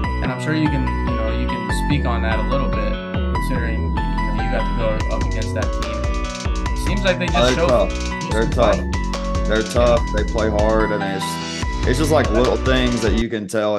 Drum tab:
CC |--------------------------------|--------------------------------|--------------------------------|--------------------------------|
HH |--------------------------------|--------------------------------|--------------------------------|x-x-x-x-x---x-x-x-x-x-x-xxxx--x-|
CP |--------------------------------|--------------------------------|--------------------------------|----------------x---------------|
BD |--------------------------------|--------------------------------|--------------------------------|o---o-------o-------o-------o---|

CC |--------------------------------|--------------------------------|--------------------------------|x-------------------------------|
HH |x-x-x-x-x---o-x-x-x-x-x-xxxx--x-|x-x-x-x-x---x-x-x-x-x-x-xxxx--x-|x-x-x-x-x---x-x-----------------|x-x-x-x-x---x-x-x-x-x-x-xxxx--x-|
CP |----------------x---x-----------|----------------x---------------|--------------------------------|----------------x---------------|
BD |o---o-------o-------o-----------|o---o-------o-------o-------o---|o---o-------o-------------------|o---o-------o-------o-------o---|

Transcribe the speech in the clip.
And I'm sure you can, you know, you can speak on that a little bit, considering you, you know you got to go up against that team. Seems like they just oh, show tough. They're tough. They're tough. They play hard. I mean, it's it's just like little things that you can tell.